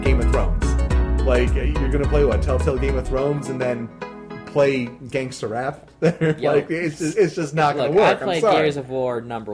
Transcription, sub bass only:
0.06 0.35 B1 loud
0.34 0.57 E1 medium
0.62 0.85 B1 loud
0.90 1.71 B1 loud
1.75 1.98 A1 medium
2.04 2.26 G#1 loud
2.32 2.68 D#2 medium
2.77 3.00 B1 medium
3.05 3.15 D#1 medium

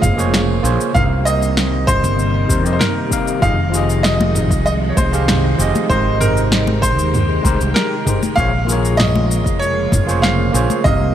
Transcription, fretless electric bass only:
0.02 0.59 F1 medium
0.64 0.76 A#1 loud
0.95 2.05 C2 medium
2.04 2.45 G1 loud
2.50 2.66 D#2 medium
2.66 2.78 F2 loud
3.42 4.51 F1 loud
4.51 4.92 C2 loud
4.97 5.54 C2 medium
5.59 5.71 F1 loud
5.90 6.99 G#1 medium
6.99 7.40 D#2 loud
7.45 7.57 C2 medium
7.61 7.73 C2 loud
8.37 9.46 A#1 loud
9.46 9.87 F1 loud
9.92 10.49 F1 medium
10.54 10.66 A#1 loud
10.85 11.14 C2 loud

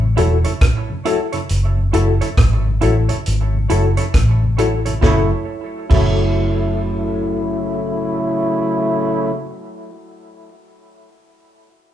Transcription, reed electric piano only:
0.17 0.37 E4 medium
0.17 0.37 F#4 medium
0.17 0.37 A4 medium
1.05 1.25 E4 medium
1.05 1.25 F#4 medium
1.05 1.25 A4 loud
1.93 2.13 E4 medium
1.93 2.13 F#4 medium
1.93 2.14 A4 loud
2.81 3.01 E4 medium
2.81 3.01 F#4 medium
2.81 3.02 A4 loud
3.70 3.89 E4 medium
3.70 3.90 F#4 medium
3.70 3.90 A4 medium
4.58 4.78 E4 medium
4.58 4.78 F#4 medium
4.58 4.78 A4 loud
5.02 5.31 E4 medium
5.02 5.31 F#4 medium
5.02 5.31 A4 medium
5.90 9.43 E4 medium
5.90 9.43 F#4 medium
5.90 9.44 A4 medium

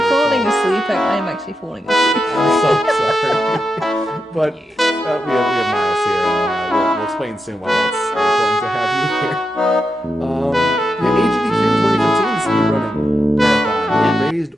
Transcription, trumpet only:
0.00 0.41 A#4 medium
0.45 0.72 G#4 medium
0.71 0.96 F#4 medium
0.94 1.18 E4 medium
1.18 1.39 D#4 medium
1.89 2.12 B4 loud
2.14 2.38 A4 medium
2.37 2.83 G#4 loud
2.84 3.54 A4 medium
3.57 3.79 A4 medium
3.81 3.92 E4 medium
4.06 4.17 A4 medium
4.78 4.90 B4 loud
5.02 5.19 G#4 medium
5.19 5.27 G#4 medium
5.25 5.75 F#4 loud
5.73 6.49 G#4 medium
6.47 6.73 F#4 medium
6.71 6.99 E4 medium
6.97 7.18 D#4 medium
7.67 7.88 B4 loud
7.92 8.12 A4 medium
8.15 8.58 G#4 loud
8.62 9.78 F#4 medium
10.53 10.80 B4 medium
10.78 10.95 A4 medium
10.95 11.02 A4 medium
11.01 11.51 G#4 medium
11.50 12.00 A4 medium
11.98 12.25 G#4 medium
12.24 12.48 F#4 medium
12.46 12.71 E4 medium
12.73 12.93 D#4 medium
13.39 13.67 B4 loud
13.65 13.90 A4 medium
13.88 14.31 F#4 loud

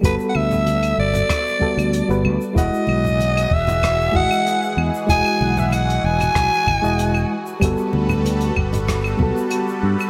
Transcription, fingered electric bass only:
0.03 0.16 G1 loud
0.35 0.92 D2 medium
0.98 1.22 G1 medium
1.77 2.01 D2 medium
2.09 2.26 G1 medium
2.24 2.37 D2 loud
2.56 2.68 E1 loud
2.88 3.45 B1 medium
3.51 4.08 E1 medium
4.15 4.27 G#1 medium
4.77 4.89 E2 medium
5.09 5.21 E1 loud
5.41 5.98 B1 medium
6.04 6.28 E1 loud
6.35 6.48 B1 medium
6.67 6.79 G#1 loud
6.84 7.24 E1 medium
7.62 7.74 G1 loud
7.94 8.50 D2 medium
8.57 9.14 G1 medium
9.20 9.32 B1 loud
9.83 9.95 G2 medium

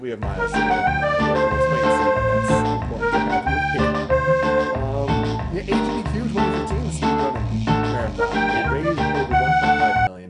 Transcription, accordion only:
0.38 0.45 A#4 medium
0.54 0.69 G5 loud
0.69 0.87 F#5 loud
0.86 1.03 G5 loud
1.02 1.33 D5 loud
1.34 2.61 C5 medium
3.00 3.15 A#4 medium
3.15 3.22 G5 loud
3.31 3.38 F#5 loud
3.46 3.76 G5 loud
3.78 3.92 D5 medium
3.93 4.01 D5 medium
4.09 4.71 C5 medium
8.19 8.25 A#4 medium
8.35 8.67 G5 loud
8.66 8.73 A#4 medium
8.83 8.90 D5 medium
9.00 9.13 G5 medium
9.14 9.21 G5 medium
9.32 10.07 F#5 loud

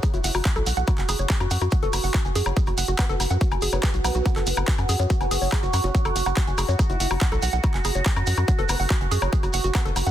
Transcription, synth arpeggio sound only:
0.03 0.10 G#4 medium
0.14 0.21 F#4 medium
0.24 0.32 F#5 loud
0.35 0.42 F#4 medium
0.45 0.48 F#5 medium
0.56 0.61 A4 loud
0.66 0.69 F#5 medium
0.77 0.82 F#5 loud
0.88 0.90 F#4 medium
0.98 1.01 G#5 medium
1.09 1.12 G#4 loud
1.19 1.24 C#5 medium
1.30 1.37 G#4 medium
1.40 1.48 F#4 medium
1.51 1.58 F#5 loud
1.61 1.69 F#4 medium
1.72 1.75 F#5 medium
1.83 1.88 A4 loud
1.93 1.96 F#5 medium
2.04 2.09 F#5 loud
2.14 2.17 F#4 medium
2.25 2.28 G#5 medium
2.35 2.38 G#4 loud
2.46 2.51 C#5 medium
2.57 2.64 G#4 medium
2.67 2.74 F#4 medium
2.78 2.85 F#5 loud
2.88 2.96 F#4 medium
2.99 3.02 F#5 medium
3.09 3.14 A4 loud
3.20 3.23 F#5 medium
3.30 3.35 F#5 loud
3.41 3.44 F#4 medium
3.52 3.55 G#5 medium
3.62 3.65 G#4 loud
3.73 3.78 C#5 medium
3.83 3.91 G#4 medium
3.94 4.01 F#4 medium
4.04 4.12 F#5 loud
4.15 4.22 F#4 medium
4.26 4.29 F#5 medium
4.36 4.41 A4 loud
4.47 4.50 F#5 medium
4.57 4.62 F#5 loud
4.68 4.71 F#4 medium
4.78 4.81 G#5 medium
4.89 4.92 G#4 loud
5.00 5.04 C#5 medium
5.10 5.13 F#4 medium
5.21 5.24 G#5 medium
5.31 5.34 G#4 loud
5.42 5.47 C#5 medium
5.52 5.60 G#4 medium
5.63 5.70 F#4 medium
5.73 5.81 F#5 loud
5.84 5.91 F#4 medium
5.95 5.98 F#5 medium
6.05 6.10 A4 loud
6.16 6.19 F#5 medium
6.26 6.31 F#5 loud
6.37 6.40 F#4 medium
6.47 6.50 G#5 medium
6.58 6.61 G#4 loud
6.69 6.73 C#5 medium
6.79 6.86 G#4 medium
6.90 6.97 F#4 medium
7.00 7.08 F#5 loud
7.11 7.18 F#4 medium
7.21 7.24 F#5 medium
7.32 7.37 A4 loud
7.42 7.45 F#5 medium
7.53 7.58 F#5 loud
7.64 7.67 F#4 medium
7.74 7.77 G#5 medium
7.85 7.88 G#4 loud
7.95 8.00 C#5 medium
8.06 8.13 G#4 medium
8.16 8.24 F#4 medium
8.27 8.34 F#5 loud
8.38 8.45 F#4 medium
8.48 8.51 F#5 medium
8.59 8.64 A4 loud
8.69 8.72 F#5 medium
8.80 8.85 F#5 loud
8.90 8.93 F#4 medium
9.01 9.04 G#5 medium
9.11 9.14 G#4 loud
9.22 9.27 C#5 medium
9.33 9.40 G#4 medium
9.43 9.51 F#4 medium
9.54 9.61 F#5 loud
9.64 9.72 F#4 medium
9.75 9.78 F#5 medium
9.85 9.90 A4 loud
9.96 9.99 F#5 medium
10.07 10.10 F#5 loud

